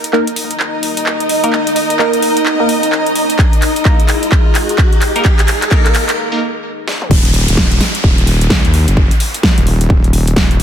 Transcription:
Already playing: D#4 A#4 D#5, riser
0.04 closed hi-hat
0.13 A#3 D#4 A#4, clap
0.25 D#5, closed hi-hat
0.36 open hi-hat
0.42 A#5
0.51 closed hi-hat
0.60 clap
0.83 open hi-hat
0.97 closed hi-hat
1.06 clap
1.20 closed hi-hat
1.29 open hi-hat
1.44 A#3 D#4 A#4, closed hi-hat
1.53 clap
1.67 closed hi-hat
1.76 open hi-hat
1.90 closed hi-hat
1.99 A#3 D#4 A#4, clap
2.13 closed hi-hat
2.22 open hi-hat
2.37 closed hi-hat
2.46 clap
2.60 A#3 D#4 A#4
2.69 open hi-hat
2.83 closed hi-hat
2.92 clap
3.06 closed hi-hat
3.15 open hi-hat
3.30 closed hi-hat
3.39 G#4, kick, clap
3.53 closed hi-hat
3.62 clap, open hi-hat
3.76 closed hi-hat
3.85 A#3 D#4 A#4, kick, clap
4.00 closed hi-hat
4.09 clap, open hi-hat
4.23 closed hi-hat
4.32 kick, clap
4.55 clap, open hi-hat
4.69 closed hi-hat
4.78 kick, clap
4.93 closed hi-hat
5.01 clap, open hi-hat
5.16 A#3 D#4 A#4, closed hi-hat
5.25 kick, clap
5.39 clap, closed hi-hat
5.48 clap, open hi-hat
5.62 clap, closed hi-hat
5.71 A#3 D#4 A#4, kick, clap
5.86 clap, closed hi-hat
5.95 clap, open hi-hat
6.09 clap, closed hi-hat
6.32 A#3 D#4 A#4
6.88 snare
7.02 mid tom
7.11 D#1, kick, crash, downlifter
7.25 closed hi-hat
7.34 open hi-hat
7.48 D#1, closed hi-hat
7.57 kick, snare
7.72 closed hi-hat
7.81 snare, open hi-hat
7.95 closed hi-hat
8.04 D#1, kick
8.18 closed hi-hat
8.27 open hi-hat
8.41 closed hi-hat
8.50 C#2, kick, snare
8.65 D#2, closed hi-hat
8.74 open hi-hat
8.88 F#1, closed hi-hat
8.97 kick
9.11 closed hi-hat
9.20 open hi-hat
9.34 closed hi-hat
9.43 kick, snare
9.58 D#1, closed hi-hat
9.67 open hi-hat
9.81 closed hi-hat
9.90 D#1, kick
10.04 closed hi-hat
10.13 open hi-hat
10.28 closed hi-hat
10.36 D#1, kick, snare
10.51 closed hi-hat

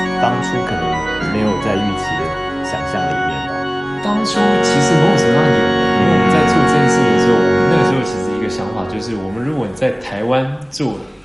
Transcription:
Already playing: F#1 F#2
0.05 C#5
0.17 F#4
0.30 C#3
0.42 A#5
0.54 C#5
0.67 D#1 D#2 F#5
0.80 F#4
0.93 B5
1.06 B4
1.19 C#1 C#2 F5
1.33 F4
1.46 B5
1.60 C#5
1.74 F#1 F#2 F#5
1.89 F#4
2.03 A#5
2.18 C#5
2.34 F#4
2.49 C#3
2.64 A#5
2.79 C#5
2.96 C#3 F#5
3.12 F#4
3.29 A#5
3.46 C#5
3.63 F#4
3.81 C#3
3.98 A#5
4.16 C#5
4.35 F#1 F#2 C#3 A#3 C#4 F#4 A#4

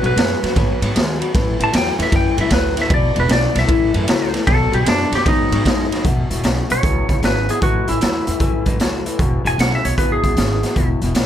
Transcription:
0.01 B1 B2 F#3, ride
0.06 B4
0.16 F#2 B2 G#3, snare, ride
0.42 F#2 B2 F#3, snare, ride
0.55 G#2 B2 F#3, kick, snare, ride
0.81 G#2 B2 F#3, ride
0.94 D#2 B2 G#3, snare, ride
1.20 B2 F#3, ride
1.34 A1 A2 E3, kick, snare, ride
1.59 A1 A2 E3, ride
1.64 A5
1.72 E2 A2 F#3, snare, ride
1.76 G5
1.98 E2 A2 E3, snare, ride
2.03 E5
2.12 F#2 A2 E3 G5, kick, snare, ride
2.37 F#2 A2 E3 E5, ride
2.50 D2 A2 F#3 B4, kick, snare, ride
2.76 A2 E3, snare, ride
2.82 E5
2.89 E1 E2 B2, kick, ride
2.94 D5
3.15 E1 E2 B2, ride
3.20 B4
3.28 B1 E2 C#3, snare, ride
3.33 D5
3.54 B1 E2 B2, snare, ride
3.59 E5
3.67 A1 A2 E3, kick, ride
3.94 F#2 A2 E3, ride
4.08 C#2 A2 F#3, snare, ride
4.33 A2 E3, snare, ride
4.47 B1 B2 F#3 A4, kick, snare, ride
4.71 B1 B2 F#3 G4, ride
4.85 F#2 B2 G#3 D4, snare, ride
5.12 F#2 B2 F#3 G4, snare, ride
5.25 G#2 B2 F#3 D#4, kick, snare, ride
5.52 G#2 B2 F#3, ride
5.65 F#2 B2 G#3, kick, snare, ride
5.91 B2 F#3, snare, ride
6.05 E1 E2 B2, kick, closed hi-hat
6.30 E1 E2 B2, closed hi-hat
6.43 B1 E2 C#3, snare, closed hi-hat
6.69 B1 E2 B2 C#5, closed hi-hat
6.83 C#2 E2 B2, kick, closed hi-hat
7.09 C#2 E2 B2, kick, closed hi-hat
7.22 G#1 E2 C#3 B4, snare, closed hi-hat
7.49 E2 B2 G#4, closed hi-hat
7.61 A1 A2 E3 F#4, kick, closed hi-hat
7.87 A1 A2 E3 E4, closed hi-hat
8.01 E2 A2 F#3, snare, closed hi-hat
8.27 E2 A2 E3, closed hi-hat
8.40 F#2 A2 E3, kick, closed hi-hat
8.66 F#2 A2 E3, kick, closed hi-hat
8.80 C#2 A2 F#3, snare, closed hi-hat
9.06 A2 E3, closed hi-hat
9.19 E1 E2 B2, kick, closed hi-hat
9.45 E1 E2 B2 G#5, closed hi-hat
9.58 B1 E2 C#3 F#5, snare, closed hi-hat
9.75 E5
9.85 B1 E2 B2 C#5, closed hi-hat
9.97 C#2 E2 B2 B4, kick, closed hi-hat
10.12 G#4
10.24 C#2 E2 B2, kick, closed hi-hat
10.37 G#1 E2 C#3, snare, closed hi-hat
10.63 E2 B2, snare, closed hi-hat
10.76 E1 E2 B2, kick, closed hi-hat
11.02 E1 E2 B2, closed hi-hat
11.14 B1 E2 C#3, snare, closed hi-hat

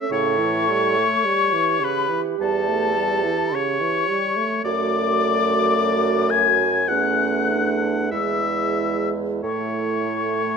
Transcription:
Already playing: A4 E5
0.10 A2 C#3 C#5 C#6
0.39 E3
0.69 G3
0.97 A3
1.25 G3 G4
1.53 E3
1.80 C#3 B5
1.85 B4
2.09 E3
2.38 E2 G3 A4 A5
2.68 A3
2.95 G3
3.24 E3
3.53 C#3 C#5 C#6
3.81 E3
4.09 G3
4.36 A3
4.64 F#2 A3 F#4 D5 D6
6.30 G#5 G#6
6.88 E2 A3 C#4 F#5 F#6
7.50 D4
8.11 E2 G#3 E4 E5 E6
9.43 A2 A3 E4 C#5 C#6

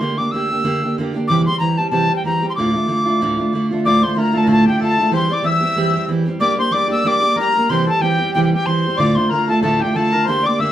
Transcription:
0.00 D3 A#3 D4 G4 C6
0.17 A#3 D4 G4 D6
0.31 D3 A#3 D4 E6
0.36 G4
0.51 A#3 D4 G4
0.64 D3 A#3 D4 G4
0.83 A#3 D4 G4
0.98 D3 A#3 D4 G4
1.14 A#3 D4 G4
1.28 C3 E3 G3 G4 D6
1.32 C4
1.46 C4 G4 C6
1.51 G3
1.60 E3 G3 C4 G4 A#5
1.78 G3 C4 G4 A5
1.91 C3 E3 G3 C4 G4 A5
2.09 G3 C4 G4
2.16 G5
2.24 E3 G3 C4 G4 A#5
2.42 G3 C4 G4
2.50 C6
2.56 D2 A2 D3 A3 D4 F4 D6
2.73 D3 A3 D4 F4
2.87 D3 A3 D4 F4
3.05 D3 A3 D4 F4
3.21 D2 A2 D3 A3 D4 F4
3.37 D3 A3 D4 F4
3.53 D3 A3 D4 F4
3.71 D3 A3 D4 F4
3.85 D2 A2 D3 A3 D4 F4 D5 D6
4.02 D3 A3 D4 F4 C5 C6
4.16 D3 A3 D4 F4 A#4 A#5
4.33 D3 A3 D4 F4 A4
4.38 A5
4.43 D2 A2 A4 A#4
4.47 D3 A3 D4 F4
4.51 A5
4.64 D4 F4 G4
4.68 D3 A3 G5
4.79 D3 A3 D4 F4 A4 A5
4.98 D3 A3 D4 F4
5.11 E3 G3 C4 G4 C5
5.16 C6
5.29 G3 C4 G4 D5
5.33 D6
5.43 E3 G3 C4 G4 E5 E6
5.61 G3 C4 G4
5.76 E3 G3 C4 G4
5.94 G3 C4 G4
6.08 E3 G3 C4 G4
6.25 G3 C4 G4
6.40 G3 A#3 D4 G4 D5 D6
6.57 A#3 D4 G4 C5 C6
6.71 G3 A#3 D4 G4 D5 D6
6.88 A#3 D4 G4 E6
7.04 G3 A#3 D4 G4 D5 D6
7.21 A#3 D4 G4
7.36 G3 A#3 D4 G4 A#4
7.40 A#5
7.55 A#3 D4 G4
7.69 C3 E3 G3 C4 G4 C5 C6
7.86 G3 C4 G4 A4 A5
8.00 E3 G3 C4 G4 G5
8.19 G3 C4 G4
8.34 C3 E3 G3 C4 G4 G5
8.43 G5
8.52 G3 C4 G4 G5
8.66 E3 G3 C4 G4 C5 C6
8.86 G3 C4 G4
8.97 D2 A2 D3 A3 D4 F4 D5 D6
9.15 A3 D4 F4 C5 C6
9.20 D3
9.29 D3 A3 D4 A#4 A#5
9.34 F4
9.47 D4 F4 A4 A5
9.51 D3 A3
9.61 D2 A2 D3 A3 D4 F4 A4 A5
9.80 D4 F4 G4 G5
9.84 D3 A3
9.94 D3 A3 D4 F4 A4 A5
10.12 D3 A3 D4 F4 A#4
10.25 D3 A#3 D4 C5 C6
10.29 G4
10.43 G4 D5 D6
10.47 A#3 D4
10.59 D3 A#3 D4 G4 E5 E6

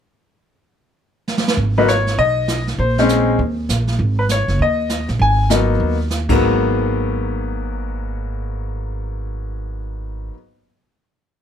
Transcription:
1.28 snare
1.38 snare
1.48 snare
1.57 G#1, brush sweep, kick
1.78 F#3 A#3 B3 D#4 B4
1.88 C#5, snare, hi-hat pedal
2.07 snare
2.18 B1 D#5, brush sweep, kick
2.48 snare, hi-hat pedal
2.67 snare
2.78 A#1 C5, brush sweep, kick
2.98 G#3 C4 C#4 D#4, snare
3.09 snare, hi-hat pedal
3.39 D#2, brush sweep, kick
3.69 A#1, snare, hi-hat pedal
3.87 snare
3.99 G#1, brush sweep, kick
4.19 B4
4.29 C#5, snare, hi-hat pedal
4.48 F#1, snare
4.59 D#2 D#5, brush sweep, kick
4.89 snare, hi-hat pedal
5.08 A#1, snare
5.19 G#1 G#5, brush sweep, kick
5.50 F#3 A#3 B3 D#4, snare, hi-hat pedal
5.80 D#2, brush sweep, kick
6.10 snare, hi-hat pedal
6.29 G#1 G#2 F#3 A#3 B3, kick, crash

